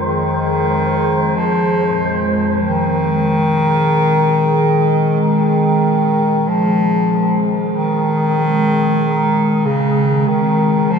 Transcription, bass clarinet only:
0.06 1.38 D#3 medium
1.36 2.33 F3 medium
2.64 5.16 D#3 loud
5.21 6.50 D#3 medium
6.48 7.44 F3 medium
7.77 9.67 D#3 loud
9.66 10.30 C#3 medium
10.28 10.93 D#3 medium
10.91 10.99 F3 loud

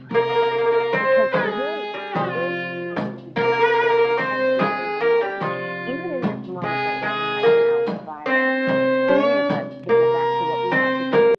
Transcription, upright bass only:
0.11 1.41 C3 medium
2.15 2.80 C3 medium
2.96 3.29 C3 medium
3.37 4.67 C3 medium
5.41 6.06 C3 medium
6.22 6.55 C3 medium
6.62 7.93 C3 medium
8.67 9.32 C3 medium
9.49 9.82 C3 medium
9.89 11.20 C3 medium

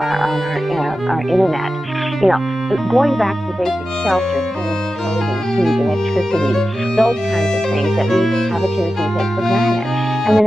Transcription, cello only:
0.00 0.97 D3 medium
1.00 1.45 B2 medium
1.44 1.88 D3 medium
1.89 2.79 C3 medium
2.77 3.24 A#2 medium
3.22 3.45 G#2 medium
3.44 3.65 G2 medium
3.65 4.52 F2 medium
4.54 4.98 G2 medium
4.98 5.42 G#2 medium
5.42 5.88 A#2 medium
5.87 6.31 G2 medium
6.31 6.75 G#2 medium
6.76 7.19 A#2 medium
7.20 7.63 G2 medium
7.64 8.09 G#2 medium
8.08 8.54 A#2 medium
8.52 8.98 G2 medium
8.97 9.40 G#2 medium
9.40 9.84 A#2 medium
9.84 10.28 C3 medium
10.28 10.41 G#2 medium

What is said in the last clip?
our, on our uh, our internet. You know, going back to the basic shelter, food, clothing, heat, electricity, those kinds of things that we have a tendency to take for granted. And then